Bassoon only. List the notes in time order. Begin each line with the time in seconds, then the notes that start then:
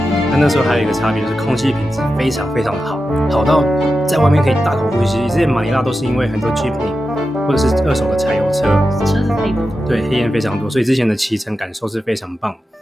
1.98 D4
2.16 G3
2.35 A3
2.64 A#3
2.72 A3
2.90 G3
3.09 A3
3.27 F#3
3.45 F#3
4.18 A#3
4.36 D4
4.47 C4
4.55 A#3
4.73 A3
4.92 G3
5.29 F3
5.66 E3
6.42 D4
6.61 G3
6.79 A3
7.08 A#3
7.15 A3
7.34 G3
7.52 A3
7.71 F#3
7.90 F#3
8.63 D4
8.81 G3
9.00 A3
9.29 A#3
9.37 A3
9.56 E3
9.76 D3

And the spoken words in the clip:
嗯那那时候还有一个差别就是空气品质非常非常的好，好到在外面可以大口呼吸。之前马尼拉都是因为很多 jeepney 或者是二手的柴油车，车子太多了。对，黑烟非常多，所以之前的骑乘感受是非常棒。